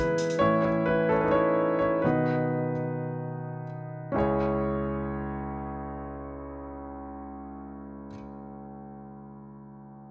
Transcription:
Already playing: grand piano E3 G#3 B3 D#4 E4 G#4 B4
0.18 closed hi-hat
0.30 closed hi-hat
0.39 grand piano A2 E3 C#4 E4 C#5
0.62 grand piano E4 C#5
0.86 grand piano E4 B4
1.09 grand piano C#4 A4
1.21 grand piano D#4 B4
1.31 grand piano E4 C#5
1.79 grand piano E4 C#5
2.02 grand piano B2 D#3 B3 D#4 B4
4.12 grand piano C#2 C#4 E4
4.16 grand piano G#4 C#5

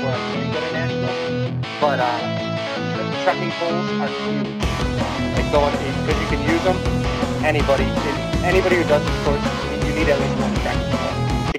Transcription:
Already playing: distorted electric guitar E2 B2, lead electric guitar B3 B4
0.13 distorted electric guitar E2 B2 E3, lead electric guitar G#3 G#4
0.34 distorted electric guitar E2 B2, lead electric guitar A3 A4
0.52 distorted electric guitar E2 B2 E3, lead electric guitar B3 B4
0.70 distorted electric guitar E2 B2, lead electric guitar B3
0.76 lead electric guitar B4
0.89 distorted electric guitar E2 B2
1.07 distorted electric guitar E2 B2 E3
1.27 distorted electric guitar E2 B2
1.46 distorted electric guitar E2 B2
1.63 distorted electric guitar A2 E3 A3
1.82 distorted electric guitar A2 E3, lead electric guitar C#4 C#5
2.00 distorted electric guitar A2 E3 A3, lead electric guitar D#4 D#5
2.17 distorted electric guitar A2 E3, lead electric guitar E4 E5
2.38 distorted electric guitar A2 E3, lead electric guitar E4 E5
2.57 distorted electric guitar A2 E3 A3
2.66 lead electric guitar C#4 C#5
2.76 distorted electric guitar A2 E3, lead electric guitar B3 B4
2.94 distorted electric guitar A2 E3, lead electric guitar A3 A4
3.12 distorted electric guitar C#3 G#3 C#4, lead electric guitar C#4 C#5
3.31 distorted electric guitar C#3 G#3, lead electric guitar E4 E5
3.50 distorted electric guitar C#3 G#3 C#4, lead electric guitar E4 E5
3.69 distorted electric guitar C#3 G#3, lead electric guitar G#3 G#4
3.88 distorted electric guitar C#3 G#3
4.07 distorted electric guitar C#3 G#3 C#4
4.25 distorted electric guitar C#3 G#3
4.45 distorted electric guitar C#3 G#3
4.62 picked electric bass E1, distorted electric guitar E2 B2 E3, kick, open hi-hat
4.80 picked electric bass E1, distorted electric guitar E2 B2, lead electric guitar B3 B4, kick
4.98 picked electric bass E1, distorted electric guitar E2 B2 E3, lead electric guitar D#4 D#5, snare, open hi-hat
5.14 picked electric bass E1, lead electric guitar E4 E5
5.18 distorted electric guitar E2 B2
5.34 picked electric bass C#2, distorted electric guitar E2 B2, lead electric guitar E4 E5, kick, open hi-hat
5.55 picked electric bass E2, distorted electric guitar E2 B2 E3, kick
5.62 lead electric guitar C#4 C#5
5.71 picked electric bass E1, distorted electric guitar E2 B2, lead electric guitar B3 B4, snare, open hi-hat
5.89 lead electric guitar B3 B4
5.93 picked electric bass E1, distorted electric guitar E2 B2
6.06 distorted electric guitar E2, lead electric guitar G#3 G#4
6.11 picked electric bass E1, distorted electric guitar B2 E3, kick, open hi-hat
6.27 picked electric bass E1, lead electric guitar A3 A4, kick
6.31 distorted electric guitar E2 B2
6.45 picked electric bass E1, distorted electric guitar E2, lead electric guitar B3 B4, snare, open hi-hat
6.50 distorted electric guitar B2 E3
6.66 picked electric bass E1, distorted electric guitar E2 B2, lead electric guitar B4
6.72 lead electric guitar B3
6.85 picked electric bass E1, distorted electric guitar E2 B2, kick, open hi-hat
7.04 picked electric bass E1, distorted electric guitar E2 B2 E3, kick
7.22 picked electric bass E1, distorted electric guitar E2 B2, snare, open hi-hat
7.41 picked electric bass E1, distorted electric guitar E2 B2
7.59 picked electric bass A1, distorted electric guitar A2 E3 A3, kick, open hi-hat
7.78 picked electric bass A1, distorted electric guitar A2 E3, lead electric guitar C#4 C#5, kick
7.96 picked electric bass A1, distorted electric guitar A2 E3 A3, lead electric guitar D#4 D#5, snare, open hi-hat
8.14 picked electric bass A1, distorted electric guitar A2 E3, lead electric guitar E4 E5
8.33 picked electric bass F#2, distorted electric guitar A2 E3, lead electric guitar E4 E5, kick, open hi-hat
8.51 distorted electric guitar A2 E3 A3, picked electric bass A2, kick
8.63 lead electric guitar C#4 C#5
8.70 picked electric bass A1, distorted electric guitar A2 E3, lead electric guitar B3 B4, snare, open hi-hat
8.88 picked electric bass B1, distorted electric guitar A2 E3, lead electric guitar B3 B4
9.07 picked electric bass C#2, distorted electric guitar C#3 G#3 C#4, lead electric guitar G#3 G#4, kick, open hi-hat
9.25 picked electric bass C#2, distorted electric guitar C#3 G#3, lead electric guitar A3 A4, kick
9.43 picked electric bass C#2, distorted electric guitar C#3 G#3 C#4, lead electric guitar B3 B4, snare, open hi-hat
9.62 picked electric bass C#2, distorted electric guitar C#3 G#3, lead electric guitar B3 B4
9.82 picked electric bass C#2, distorted electric guitar C#3 G#3, kick, open hi-hat
9.98 picked electric bass C#2, distorted electric guitar C#3 G#3, overdriven electric guitar C#4, kick
10.02 distorted electric guitar C#4
10.19 picked electric bass C#2, distorted electric guitar C#3 G#3, snare
10.37 picked electric bass C#2, distorted electric guitar C#3 G#3, snare
10.55 picked electric bass E1, distorted electric guitar E2 B2 E3, kick, open hi-hat
10.72 picked electric bass E1, distorted electric guitar E2 B2, lead electric guitar C#4 C#5, kick
10.92 picked electric bass E1, distorted electric guitar E2 B2 E3, lead electric guitar E4 E5, snare, open hi-hat
11.10 picked electric bass E1, distorted electric guitar E2 B2, lead electric guitar G#4 G#5
11.28 picked electric bass C#2, distorted electric guitar E2 B2, lead electric guitar G#4 G#5, kick, open hi-hat
11.46 distorted electric guitar E2 B2 E3, picked electric bass E2, kick

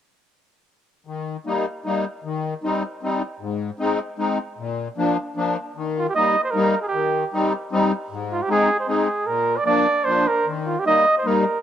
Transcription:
1.06 accordion D#3
1.46 accordion G3 A#3 D#4
1.85 accordion G3 A#3 D#4
2.24 accordion D#3
2.63 accordion G3 C4 D#4
3.03 accordion G3 C4 D#4
3.40 accordion G#2
3.79 accordion G#3 C4 D#4
4.18 accordion G#3 C4 D#4
4.58 accordion A#2
4.97 accordion F3 A#3 D4
5.37 accordion F3 A#3 D4
5.76 accordion D#3
5.99 flugelhorn F4
6.09 flugelhorn G4
6.15 accordion G3 A#3 D#4, flugelhorn D#5
6.44 flugelhorn C5
6.51 flugelhorn A#4
6.55 accordion G3 A#3 D#4
6.82 flugelhorn G#4
6.87 flugelhorn G4
6.94 accordion D#3
7.33 accordion G3 C4 D#4
7.72 accordion G3 C4 D#4
8.10 accordion G#2
8.32 flugelhorn F4
8.42 flugelhorn G4
8.49 accordion G#3 C4 D#4, flugelhorn G#4
8.80 flugelhorn C5
8.87 accordion G#3 C4 D#4, flugelhorn G#4
9.27 accordion A#2, flugelhorn A#4
9.57 flugelhorn D5
9.66 accordion F3 A#3 D4, flugelhorn D5
10.05 accordion F3 A#3 D4, flugelhorn C5
10.27 flugelhorn A#4
10.46 accordion D#3
10.66 flugelhorn F4
10.79 flugelhorn G4
10.86 accordion G3 A#3 D#4, flugelhorn D#5
11.18 flugelhorn C5
11.25 accordion G3 A#3 D#4, flugelhorn A#4

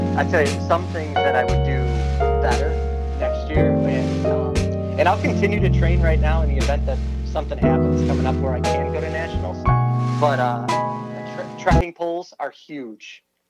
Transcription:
Already playing: upright bass F#2, grand piano F3 G#3 A#3 C#4 D#4 C#5 F5 G#5
0.45 brush sweep, snare, hi-hat pedal
1.16 grand piano A#4 C#5 F#5
1.48 upright bass C#2, brush sweep, snare
2.20 grand piano G#4 A#4 F5
2.51 brush sweep, snare, hi-hat pedal
3.22 grand piano D#5
3.53 upright bass F2, grand piano D#3 A3 C4 G4 A4 D5, brush sweep
4.24 grand piano G4 A4 D#5
4.55 upright bass F#2, brush sweep, snare, hi-hat pedal
5.25 grand piano F3 A3
5.57 upright bass C2, brush sweep
6.60 brush sweep, snare, hi-hat pedal
7.62 upright bass E2, grand piano D#3 G#3 B3 F#4 G#4 B4 E5, brush sweep
8.64 grand piano B4 D#5 G#5, brush sweep, snare, hi-hat pedal
9.34 upright bass F2
9.65 upright bass B2, grand piano F#5 G#5 C#6, brush sweep
10.68 grand piano D#5 G#5 B5, brush sweep, snare, hi-hat pedal
11.70 upright bass C#2, grand piano D#3 E3 F#3 B3 G#5, brush sweep, snare
11.75 grand piano B4 E5

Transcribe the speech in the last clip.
I'd say some things that I would do better next year, and um, and I'll continue to train right now in the event that something happens coming up where I can go to nationals. But uh, tre- trekking poles are huge,